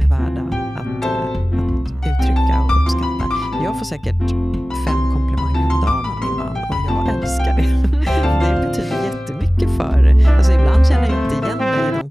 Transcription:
0.01 D2
0.18 E3 F3 C4
0.52 A1 G4 G5
0.85 B2 C3 G3
1.02 A4 C5 E5 A5
1.35 F1
1.51 F3 A3 C4
1.68 B1
1.85 C2
2.02 F#5
2.19 E3 G3 C4 G5
2.36 A5
2.52 B5
2.69 D2 D6
2.85 E3 F3 C4 C6
3.03 B5
3.19 A1 C6
3.31 D6
3.42 B5
3.52 C3 G3 B3 A5
4.03 F1
4.20 F3 A3 C4
4.54 C2
4.70 B5
4.86 E3 G3 C4 C6
5.37 D2 B5
5.54 E3 F3 C4 A5
5.70 C6
5.87 A1 D6
6.04 B5
6.17 B5
6.21 C3 G3 B3 C6
6.38 E5
6.55 G5
6.72 F1 B5
6.88 F3 A3 C4 A5
7.05 B1 C5
7.22 C2 F5
7.39 G5
7.56 E3 G3 C4
8.06 D2 G4 C5 E5 G5
8.23 D3 F3 C4 A4 D5 F5 A5
8.40 F4 C5 D5 F5
8.56 A1
8.90 C3 G3 B3 G4 C5 E5 G5
9.41 F1
9.57 C3 F3 A3
9.74 B1
9.91 C2
10.24 E3 D4 E4 E5
10.42 C4
10.58 G3 G4 G5
10.74 D2
10.91 F3 B3 F4 F5
11.09 A3 C4 C5 C6
11.25 A1
11.42 A3 E4 E5 E6
11.58 G3 C4 G4 G5
11.76 E3 E4 E5
11.92 E4

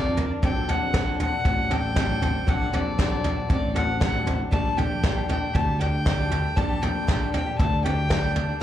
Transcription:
Already playing: A#1 F2 A#2 F3 A#3 D4 A#4 D5
0.06 F4
0.17 F3 A#3 D4 A#4, floor tom
0.31 D4
0.42 A#1 A#2 F#3 A#3 C4 D4 A4 D5 G5, kick, floor tom
0.56 D4
0.68 A#1 F#3 C4 D4 F#4 A4 D5 F#5, floor tom
0.82 C4
0.93 A#2 F#3 C4 D4 A4 D5, kick, snare, floor tom
1.07 F#4
1.19 F#3 C4 D4 A4 D5 F#5, floor tom
1.32 D4
1.44 A1 F#3 C4 D4 F#4 A4 D5, kick, floor tom
1.70 F#3 C4 D4 A4 D5 G5, floor tom
1.95 A#2 F#3 C4 D4 A4 D5, kick, snare, floor tom
2.09 D4
2.21 F#3 C4 D4 F#4 A4 D5, floor tom
2.34 C4
2.46 A#1 A#2 F#3 A#3 C4 D4 A4 D5 F#5, kick, floor tom
2.60 F#4
2.72 A#1 F#3 C4 D4 A4 D5, floor tom
2.85 D4
2.98 A#2 F#3 C4 D4 F#4 A4 D5, kick, snare, floor tom
3.11 C4
3.24 F#3 C4 D4 A4 D5, floor tom
3.36 F#4
3.49 A1 F#3 C4 D4 A4 D5, kick, floor tom
3.62 D4
3.75 F#3 C4 D4 F#4 A4 D5 F#5, floor tom
3.87 C4
4.00 A#2 F#3 C4 D4 A4 D5 F#5, kick, snare, floor tom
4.13 F#4
4.26 F#3 C4 D4 A4 D5, floor tom
4.39 D4
4.51 A#1 A#2 G3 A3 A#3 D4 A4 D5 A5, kick, floor tom
4.64 D4
4.76 A#1 G3 A#3 D4 G4 A4 D5 G5, floor tom
4.90 A3
5.03 A#2 G3 A#3 D4 A4 D5, kick, snare, floor tom
5.16 G4
5.28 G3 A3 A#3 D4 A4 D5 G5, floor tom
5.41 D4
5.53 D2 G3 A#3 D4 G4 A4 D5 A5, kick, floor tom
5.79 G3 A#3 D4 A4 D5 G5, floor tom
6.05 A#2 G3 A3 A#3 D4 A4 D5, kick, snare, floor tom
6.18 D4
6.31 G3 A#3 D4 G4 A4 D5, floor tom
6.43 A3
6.56 A#1 A#2 G3 A#3 D4 A4 D5 A5, kick, floor tom
6.69 G4
6.82 A#1 G3 A3 A#3 D4 A4 D5 G5, floor tom
6.95 D4
7.07 A#2 G3 A#3 D4 G4 A4 D5, kick, snare, floor tom
7.20 A3
7.33 G3 A#3 D4 A4 D5 G5, floor tom
7.46 G4
7.58 D2 G3 A3 A#3 D4 A4 D5 A5, kick, floor tom
7.72 D4
7.83 G3 A#3 D4 G4 A4 D5 G5, floor tom
7.98 A3
8.09 A#2 G3 A#3 D4 A4 D5, kick, snare, floor tom
8.23 G4
8.34 G3 A3 A#3 D4 A4 D5, floor tom
8.49 D4

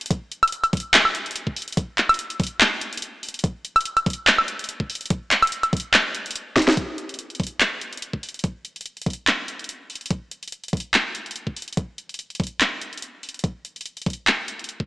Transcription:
0.01 closed hi-hat
0.06 closed hi-hat
0.11 kick, closed hi-hat
0.32 closed hi-hat
0.43 closed hi-hat, high woodblock
0.48 closed hi-hat
0.52 closed hi-hat
0.64 closed hi-hat, high woodblock
0.73 kick, closed hi-hat
0.77 closed hi-hat
0.80 closed hi-hat
0.94 clap, closed hi-hat
1.05 high woodblock
1.15 closed hi-hat
1.26 closed hi-hat
1.31 closed hi-hat
1.36 closed hi-hat
1.47 kick
1.56 open hi-hat
1.62 closed hi-hat
1.68 closed hi-hat
1.72 closed hi-hat
1.77 kick, closed hi-hat
1.98 clap, closed hi-hat
2.09 closed hi-hat, high woodblock
2.14 closed hi-hat
2.19 closed hi-hat
2.30 closed hi-hat
2.40 kick, closed hi-hat
2.43 closed hi-hat
2.47 closed hi-hat
2.61 clap, closed hi-hat
2.81 closed hi-hat
2.93 closed hi-hat
2.97 closed hi-hat
3.02 closed hi-hat
3.23 open hi-hat
3.29 closed hi-hat
3.34 closed hi-hat
3.39 closed hi-hat
3.44 kick, closed hi-hat
3.65 closed hi-hat
3.76 closed hi-hat, high woodblock
3.81 closed hi-hat
3.85 closed hi-hat
3.97 closed hi-hat, high woodblock
4.06 kick, closed hi-hat
4.10 closed hi-hat
4.13 closed hi-hat
4.27 clap, closed hi-hat
4.38 high woodblock
4.48 closed hi-hat
4.59 closed hi-hat
4.64 closed hi-hat
4.69 closed hi-hat
4.80 kick
4.90 open hi-hat
4.95 closed hi-hat
5.01 closed hi-hat
5.06 closed hi-hat
5.10 kick, closed hi-hat
5.31 clap, closed hi-hat
5.42 closed hi-hat, high woodblock
5.47 closed hi-hat
5.52 closed hi-hat
5.63 closed hi-hat, high woodblock
5.73 kick, closed hi-hat
5.77 closed hi-hat
5.80 closed hi-hat
5.94 clap, closed hi-hat
6.15 closed hi-hat
6.26 closed hi-hat
6.31 closed hi-hat
6.36 closed hi-hat
6.56 kick, snare, open hi-hat
6.62 closed hi-hat
6.68 snare, closed hi-hat
6.72 closed hi-hat
6.77 kick, closed hi-hat
6.98 closed hi-hat
7.09 closed hi-hat
7.14 closed hi-hat
7.19 closed hi-hat
7.30 closed hi-hat
7.35 closed hi-hat
7.40 kick, closed hi-hat
7.43 closed hi-hat
7.47 closed hi-hat
7.61 clap, closed hi-hat
7.81 closed hi-hat
7.93 closed hi-hat
7.97 closed hi-hat
8.02 closed hi-hat
8.13 kick
8.23 open hi-hat
8.29 closed hi-hat
8.34 closed hi-hat
8.39 closed hi-hat
8.44 kick, closed hi-hat
8.65 closed hi-hat
8.76 closed hi-hat
8.81 closed hi-hat
8.86 closed hi-hat
8.97 closed hi-hat
9.02 closed hi-hat
9.06 kick, closed hi-hat
9.10 closed hi-hat
9.13 closed hi-hat
9.27 clap, closed hi-hat
9.48 closed hi-hat
9.59 closed hi-hat
9.64 closed hi-hat
9.69 closed hi-hat
9.90 open hi-hat
9.95 closed hi-hat
10.01 closed hi-hat
10.06 closed hi-hat
10.11 kick, closed hi-hat
10.31 closed hi-hat
10.43 closed hi-hat
10.48 closed hi-hat
10.52 closed hi-hat
10.64 closed hi-hat
10.68 closed hi-hat
10.73 kick, closed hi-hat
10.77 closed hi-hat
10.80 closed hi-hat
10.94 clap, closed hi-hat
11.15 closed hi-hat
11.26 closed hi-hat
11.31 closed hi-hat
11.36 closed hi-hat
11.47 kick
11.56 open hi-hat
11.62 closed hi-hat
11.68 closed hi-hat
11.73 closed hi-hat
11.77 kick, closed hi-hat
11.98 closed hi-hat
12.09 closed hi-hat
12.14 closed hi-hat
12.19 closed hi-hat
12.30 closed hi-hat
12.35 closed hi-hat
12.40 kick, closed hi-hat
12.44 closed hi-hat
12.47 closed hi-hat
12.61 clap, closed hi-hat
12.81 closed hi-hat
12.93 closed hi-hat
12.97 closed hi-hat
13.02 closed hi-hat
13.23 open hi-hat
13.29 closed hi-hat
13.34 closed hi-hat
13.39 closed hi-hat
13.44 kick, closed hi-hat
13.65 closed hi-hat
13.76 closed hi-hat
13.81 closed hi-hat
13.86 closed hi-hat
13.97 closed hi-hat
14.02 closed hi-hat
14.06 kick, closed hi-hat
14.10 closed hi-hat
14.13 closed hi-hat
14.27 clap, closed hi-hat
14.48 closed hi-hat
14.59 closed hi-hat
14.64 closed hi-hat
14.69 closed hi-hat
14.80 kick

